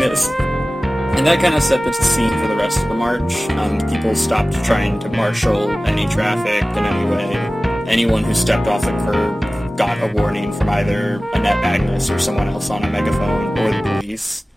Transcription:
Already playing: D3 G3 C4 F4 A#4
0.08 D#5
0.22 C5, muted slap bass stroke
0.38 F1 D3 G3 C4 F4 G4
0.52 D3 G3 C4 F4 C5
0.67 D3 G3 C4 F4 C5
0.83 C2 A#4
0.97 D3 G3 C4 F4 C5
1.13 C2
1.57 F1
1.87 muted slap bass stroke
1.99 F1 D3 G3 C4 F4 C5
2.31 D#2
2.60 muted slap bass stroke
2.76 F1
2.89 D3 G3 C4 F4 A#4
3.06 muted slap bass stroke
3.20 F2 D5
3.33 D3 G3 C4 F4 G4 D#5
3.49 D2 F5
3.79 F5
3.93 D#2 G5
4.07 D3 G3 C4 F4 G4 A#5
4.38 G1 F5
4.54 A#1
4.67 A#1 C3 F3 A#3 D#4 G#4
5.13 A#2
5.42 G#1 C3 F3 A#3 D#4 F4 F#4
5.55 G#4
5.66 A#4
5.72 muted slap bass stroke
5.76 F4
5.86 G#1 D#4
6.02 C#4
6.15 A#2 D#4
6.33 F4
6.47 D#4
6.61 A#1 F#4
6.74 G#4
6.89 F2 C3 F3 A#3 D#4 F4 A#4
7.03 C3 F3 A#3 D#4 G#4
7.21 F4
7.33 A#2 C3 F3 A#3 D#4 G#4 A#4
7.49 A4, muted slap bass stroke
7.64 A#1 A#4
7.93 muted slap bass stroke
8.08 G#1
8.22 C3 F3 A#3 D#4 F4
8.38 A#1
8.53 C3 F3 A#3 D#4 G#4
8.68 muted slap bass stroke
8.82 A#1 C3 F3 A#3 D#4 G#4 A#4
9.12 D#2 C3 F3 A#3 D#4 G#4 A#4
9.41 A#1 C3 F3 A#3 D#4 A#4
9.87 A#2
10.16 G#1 C3 F3 A#3 D#4 G#4
10.46 muted slap bass stroke
10.60 G#1
10.90 A#2
11.21 A#4
11.35 A#1
11.50 C5
11.64 F2 C3 F3 A#3 D#4 G#4
11.78 F1 C3 F3 A#3 D#4 G4
12.08 F2 C3 F3 A#3 D#4 G4
12.24 muted slap bass stroke
12.37 F1
12.68 muted slap bass stroke
12.83 D#2
12.96 C3 F3 A#3 D#4 G4 C5
13.12 F1
13.26 C3 F3 A#3 D#4 G4 A#4
13.42 muted slap bass stroke
13.56 A#2 C3 F3 A#3 D#4 G4 A4
13.71 A2
13.85 G2 C3 F3 A#3 D#4 G4

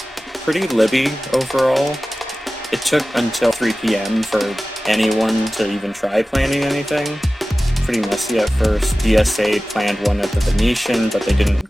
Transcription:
0.17 kick, closed hi-hat, ride
0.26 snare
0.35 snare, closed hi-hat, ride
0.44 snare
0.52 closed hi-hat, ride
0.61 snare, closed hi-hat, ride
0.70 kick, closed hi-hat, ride
0.80 snare
0.87 closed hi-hat, ride
1.06 snare, closed hi-hat, ride
1.23 closed hi-hat, ride
1.33 ride
1.41 closed hi-hat, ride
1.50 snare
1.59 kick, closed hi-hat, ride
1.76 snare, closed hi-hat, ride
1.86 snare
1.94 closed hi-hat, ride
2.03 snare, closed hi-hat, ride
2.12 closed hi-hat, ride
2.21 snare, ride
2.29 closed hi-hat, ride
2.46 snare, closed hi-hat, ride
2.64 kick, closed hi-hat, ride
2.74 snare
2.82 closed hi-hat, ride
3.00 kick, snare, closed hi-hat, ride
3.09 snare
3.17 snare, closed hi-hat, ride
3.26 snare
3.35 closed hi-hat, ride
3.44 snare, closed hi-hat, ride
3.53 kick, closed hi-hat, ride
3.62 snare
3.70 closed hi-hat, ride
3.88 snare, closed hi-hat, ride
4.05 closed hi-hat, ride
4.16 ride
4.23 closed hi-hat, ride
4.32 snare
4.41 kick, snare, closed hi-hat, ride
4.58 snare, closed hi-hat
4.68 ride
4.76 closed hi-hat, ride
4.85 snare, closed hi-hat
4.93 closed hi-hat, ride
5.03 snare, ride
5.11 closed hi-hat, ride
5.21 closed hi-hat
5.29 snare, closed hi-hat, ride
5.38 closed hi-hat
5.46 kick, closed hi-hat, ride
5.56 snare
6.35 F1, kick, closed hi-hat, crash, ride
6.44 snare
6.53 closed hi-hat, ride, shaker
6.62 snare
6.70 snare, closed hi-hat, ride, shaker
6.88 closed hi-hat, ride, shaker
6.98 snare, ride
7.06 closed hi-hat, ride
7.23 kick, closed hi-hat, ride, shaker
7.41 snare, closed hi-hat, ride
7.50 kick, snare
7.59 D#1, open hi-hat, ride, shaker
7.68 closed hi-hat, ride
7.76 F1, closed hi-hat, ride
7.86 ride
7.94 closed hi-hat, ride, shaker
8.03 snare
8.12 snare, closed hi-hat, ride, shaker
8.29 closed hi-hat, ride, shaker
8.39 snare
8.47 C2, closed hi-hat, ride
8.57 snare
8.64 F1, kick, snare, closed hi-hat, ride, shaker
8.74 snare
8.82 snare, closed hi-hat, ride
8.91 kick, snare
9.00 open hi-hat, ride, shaker
9.09 closed hi-hat, ride
9.18 F1, kick, closed hi-hat, ride
9.27 snare
9.35 closed hi-hat, ride, shaker
9.45 snare
9.52 snare, closed hi-hat, ride, shaker
9.70 closed hi-hat, ride, shaker
9.80 snare, ride
9.88 closed hi-hat, ride
10.06 kick, closed hi-hat, ride, shaker
10.23 snare, closed hi-hat, ride
10.33 kick, snare
10.41 D#1, open hi-hat, ride, shaker
10.50 closed hi-hat, ride
10.59 F1, closed hi-hat, ride
10.69 ride
10.76 closed hi-hat, ride, shaker
10.86 snare, closed hi-hat
10.94 snare, closed hi-hat, ride, shaker
11.03 closed hi-hat
11.12 closed hi-hat, ride, shaker
11.21 snare
11.29 C2, closed hi-hat, ride
11.40 snare
11.47 kick, closed hi-hat, ride, shaker
11.57 snare

